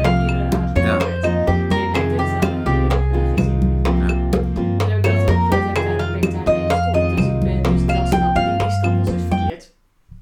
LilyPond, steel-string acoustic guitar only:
\new Staff \with { instrumentName = "Steel-string acoustic guitar" } { \time 4/4 \key f \minor \tempo 4 = 126 <c f bes c' f'>4 <f bes c' f'>8 <f bes c' f'>8 r8 <f bes c' f'>8 <f bes c' f'>4 | <c ees aes c' f'>4 <ees aes c' f'>8 <ees aes c' f'>8 r8 <ees aes c' f'>8 <ees aes c' f'>4 | <c f bes c' f'>4 <f bes c' f'>8 <f bes c' f'>8 r8 <f bes c' f'>8 <f bes c' f'>4 | <c ees aes c' f'>4 <ees aes c' f'>8 <ees aes c' f'>8 r8 <ees aes c' f'>8 <ees aes c' f'>4 |
<c f bes c' f'>4 <f bes c' f'>8 <f bes c' f'>8 r8 <f bes c' f'>8 <f bes c' f'>4 | }